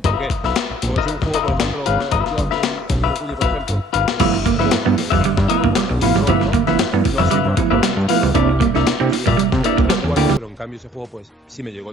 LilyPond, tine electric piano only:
\new Staff \with { instrumentName = "Tine electric piano" } { \time 4/4 \key g \mixolydian \tempo 4 = 116 r1 | r1 | <f a b e'>16 r16 <g, d>16 <f a b e'>16 r16 <f a b e'>16 r16 <g, d>16 <g, d>16 r16 <f a b e'>16 <b e'>16 r8 <f a b e'>16 r16 | <f a b e'>16 r16 <g, d>16 <f a b e'>16 r16 <f a b e'>16 r16 <g, d>16 <g, d>16 r16 <f a b e'>16 <b e'>16 r8 <f a b e'>16 r16 |
<bes d' e'>16 r16 <c g>16 <bes d' e'>16 r16 <bes d' e'>16 r16 <c g>16 <c g>16 r16 <bes d' e'>16 <d' e'>16 r8 <bes d' e'>16 r16 | }